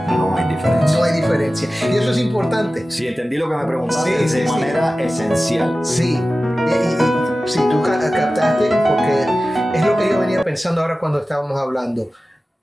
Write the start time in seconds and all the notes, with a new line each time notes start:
Already playing: G#2 E3 B3 E4 F#5 G#5
0.08 F#2 D#3 B3 F#4 A5
0.37 F#5
0.64 G#2 E3 B3 E4 E5
0.81 D#5
0.94 E5
1.23 A2 E3 C#4 A4 C#5
1.81 B2 A3 B3 F#4 D#5
2.41 E3 B3 E4 E5
3.60 E3
3.76 E4
3.89 B3 B4
4.06 G#4
4.20 D#3
4.34 B3
4.46 A3 F#5
4.62 F#4
4.74 E3 E5
4.89 E4
5.04 B3
5.17 G#4
5.31 E3 C#5
5.46 E4
5.59 B3 B4
5.75 G#4
5.88 B2
6.03 B3
6.15 F#3 F#4
6.30 D#4
6.43 A#3
6.58 E4 A#4
6.72 C#4 C#5
6.86 F#4
7.00 B3 B4
7.14 D#4
7.29 B3
7.43 F#4
7.57 B3 G#4
7.70 D#4
7.85 B3 F#4
7.99 F#4
8.13 A3 F#5
8.29 D#4
8.42 B3 D#5
8.57 F#4
8.71 G#3 E5
8.85 E4 F#5
8.98 B3 G#5
9.14 E4
9.28 F#3 A5
9.44 D#4
9.55 B3 F#5
9.70 F#4
9.82 G#3 E5
9.98 E4 D#5
10.10 B3 E5
10.25 E4
10.38 A3 C#5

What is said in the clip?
No hay diferencia. No hay diferencia. Y eso es importante. Si entendí lo que me preguntaste Sí, de sí, sí. manera esencial. Sí. Y, y- y- sí, tú ca- captaste porque es lo que yo venía pensando ahora cuando estábamos hablando.